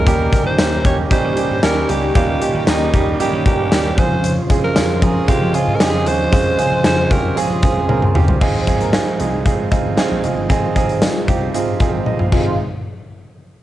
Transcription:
Already playing: A#4
0.06 D#2 D#3 G3 A#3 C#4 D#4 G4, kick, closed hi-hat
0.32 G3 A#3 C#4 D#4 G4, kick, closed hi-hat
0.46 D#3 C5
0.58 D#2 G3 A#3 C#4 D#4 G4, snare, closed hi-hat, tambourine
0.84 D#2 G3 A#3 C#4 D#4 G4 C#5, kick, closed hi-hat
1.10 G3 A#3 C#4 D#4 G4 C5, kick, closed hi-hat
1.24 D#3
1.36 G3 A#3 C#4 D#4 G4, closed hi-hat
1.50 G2
1.62 D#2 G3 A#3 C#4 D#4 G4 A#4, snare, closed hi-hat, tambourine
1.88 C#2 G3 A#3 C#4 D#4 G4, closed hi-hat
2.15 D#2 G3 A#3 C#4 D#4 F4 G4, kick, closed hi-hat
2.41 G3 A#3 C#4 D#4 G4, closed hi-hat
2.54 D#3
2.67 D#2 G3 A#3 C#4 D#4 G4, snare, closed hi-hat, tambourine
2.93 D#2 G3 A#3 C#4 D#4 G4, kick, closed hi-hat
3.19 G3 A#3 C#4 D#4 G4, muted slap bass stroke, closed hi-hat
3.33 D#3
3.45 G3 A#3 C#4 D#4 G4, kick, closed hi-hat
3.59 G2
3.71 D#2 G3 A#3 C#4 D#4 G4, snare, closed hi-hat, tambourine
3.98 F2 C#3 F3 G#3 C4 C#4 F4 G#4 C5, kick, closed hi-hat
4.24 closed hi-hat
4.49 G#3 C4 C#4 F4 G#4, kick, closed hi-hat
4.63 F3 A#4
4.76 F2 G#3 C4 C#4 F4 G#4, snare, closed hi-hat, tambourine
5.02 F2 G#3 C4 C#4 F4 G#4 A#4, kick, closed hi-hat
5.28 G#3 C4 C#4 F4 G4 G#4, kick, closed hi-hat
5.41 F3
5.54 G#3 C4 C#4 F4 G#4, closed hi-hat
5.68 G#2
5.76 A#4
5.80 F2 G#3 C4 C#4 F4 G4 G#4, snare, closed hi-hat, tambourine
6.06 D#2 G#3 C4 C#4 F4 G#4 C5, closed hi-hat
6.32 F2 G#3 C4 C#4 F4 G#4, kick, closed hi-hat
6.58 G#3 C4 C#4 F4 G#4, closed hi-hat
6.72 F3
6.84 F2 G#3 C4 C#4 F4 G#4 C5, snare, closed hi-hat, tambourine
7.10 F2 G#3 C4 C#4 F4 G4 A#4, kick, closed hi-hat
7.36 G#3 C4 C#4 F4 G#4, muted slap bass stroke, closed hi-hat
7.50 F3
7.63 G#3 C4 C#4 F4 G#4, kick, closed hi-hat
7.76 F2
7.89 C#2 G#3 C4 C#4 F4 A#4, high tom
8.02 mid tom
8.15 G1 G#3 C4 C#4 F4 G4, mid tom
8.28 floor tom
8.41 G#1 F3 G#3 C4 D#4 F4 G#4, kick, crash
8.55 C4 C5
8.67 G#1 C4 D#4 F4 G#4, kick, closed hi-hat
8.81 A#3 A#4, closed hi-hat
8.93 C4 D#4 F4 G#4, snare, closed hi-hat
9.19 C2 G#3 C4 D#4 F4 G#4, closed hi-hat
9.45 G#2 C4 D#4 F4 G#4, kick, closed hi-hat
9.71 C4 D#4 F4 G#4, kick, closed hi-hat
9.85 G#1
9.97 C4 D#4 F4 G#4, snare, closed hi-hat
10.11 A#1
10.23 F1 C4 D#4 F4 G#4, closed hi-hat
10.37 G1
10.49 G#1 C4 D#4 F4 G#4, kick, closed hi-hat
10.76 G#1 C4 D#4 F4 G#4, kick, closed hi-hat
10.89 closed hi-hat
11.01 C4 D#4 F4 G#4, snare, closed hi-hat, tambourine
11.27 C2 C4 D#4 F4 G4, kick, closed hi-hat
11.53 G#2 C4 D#4 F4 G#4, closed hi-hat
11.80 C4 D#4 F4 G#4, kick, closed hi-hat
11.93 G#1
12.06 D#5, high tom
12.19 A#1 F5, mid tom
12.32 G#1 C3 G#3 C4 D#4 F4 G#4 C5, kick, crash

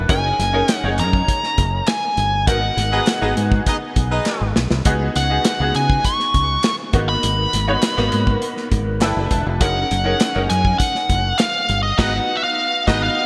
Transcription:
Already playing: D4 E4 A4 B4 B5
0.08 F#1 C#4 D#4 G#4 A#4 G#5, kick, closed hi-hat
0.39 F#1, snare, closed hi-hat
0.53 C#4 D#4 G#4 A#4
0.69 snare, clap, closed hi-hat
0.75 F#5
0.83 F#1 C#4 D#4 G#4 C#5
0.99 F#2 A#5, clap, closed hi-hat
1.13 kick
1.28 kick, closed hi-hat
1.43 snare
1.58 F#1, kick, closed hi-hat
1.87 G#5, snare, clap, closed hi-hat
2.17 G1, closed hi-hat
2.47 G#1 B3 D#4 F#4 A#4 F#5, kick, closed hi-hat
2.77 G#1, snare, closed hi-hat
2.91 B3 D#4 F#4 G#4 B4 D#5
3.07 snare, clap, closed hi-hat
3.21 G#1 B3 D#4 F#4 G#4 B4 D#5
3.37 G#2, closed hi-hat
3.52 kick
3.66 D#4 G#4 B4 D#5, kick, closed hi-hat
3.96 B1, kick, closed hi-hat
4.11 D#4 G#4 B4 D#5
4.26 snare, clap
4.41 G#1
4.56 B1, snare
4.71 C2, snare
4.85 C#2 B3 D#4 F#4 G#4, kick, closed hi-hat
5.15 C#2 F#5, snare, closed hi-hat
5.29 B3 D#4 F#4 G#4
5.45 snare, clap, closed hi-hat
5.60 C#2 B3 D#4 F#4 G#4
5.75 C#3 G#5, clap, closed hi-hat
5.90 kick
6.04 C#6, kick, closed hi-hat
6.19 snare
6.34 C#2, kick, closed hi-hat
6.64 snare, clap, closed hi-hat
6.93 G#1 A#3 B3 D#4 F#4, kick, closed hi-hat
7.09 B5
7.23 G#1, closed hi-hat
7.53 G#1, snare, closed hi-hat
7.67 B3 D#4 F#4 C#5
7.82 snare, clap, closed hi-hat
7.97 G#1 A#3 B3 D#4 F#4, snare
8.12 G#2, closed hi-hat
8.27 kick
8.42 closed hi-hat
8.57 snare
8.72 G#1, kick, closed hi-hat
9.01 G1 D4 E4 A4 B4 G5, snare, clap, closed hi-hat
9.17 F#1
9.31 E1 A5, kick, closed hi-hat
9.46 F1
9.60 F#1 C#4 D#4 G#4 A#4 F#5, kick, closed hi-hat
9.91 F#1, closed hi-hat
10.04 C#4 D#4 G#4 A#4
10.20 snare, clap, closed hi-hat
10.35 F#1 C#4 D#4 G#4 A#4
10.50 F#2 G#5, clap, closed hi-hat
10.65 kick
10.78 F#5, kick, closed hi-hat
10.95 snare
11.10 F#1, kick, closed hi-hat
11.38 F5, snare, clap, closed hi-hat
11.69 G1, closed hi-hat
11.83 D#5
11.98 G#1 B3 D#4 F#4 G#4 B4 D#5 F#5, kick, snare, crash
12.37 E5
12.43 F5
12.87 G#1 B3 D#4 F#4 G#4 B4 D#5, kick, snare
13.03 F5

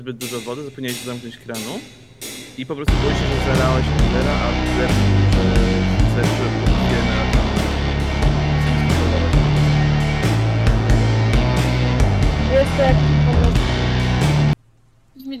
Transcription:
0.21 closed hi-hat
0.88 closed hi-hat
1.54 closed hi-hat
2.22 closed hi-hat
2.88 B0 B1, kick, crash
3.32 crash
3.55 D1 D2, snare, crash
3.98 B0 B1, kick, crash
4.21 crash
4.66 crash
4.88 G1 G2, snare, crash
5.32 F#1 F#2, kick, crash
5.56 kick, crash
5.98 A1 A2, kick, crash
6.23 snare, crash
6.66 B0 B1, kick, crash
6.89 crash
7.32 C#1 C#2, kick, crash
7.56 snare, crash
8.00 crash
8.21 D1 D2, kick, crash
8.66 crash
8.89 E1 E2, snare, crash
9.33 D1 D2, kick, crash
9.56 crash
10.00 crash
10.23 A1 A2, snare, crash
10.67 A1 A2, kick, crash
10.90 kick, crash
11.33 B1 B2, kick, crash
11.56 snare, crash
11.99 G1 G2, kick, crash
12.22 D1 D2, kick, crash
12.65 E1 E2, crash
12.89 D1 D2, kick
13.32 E1 E2, mid tom
13.44 kick
13.53 B0 B1, kick, crash
13.99 crash
14.21 D1 D2, snare, crash

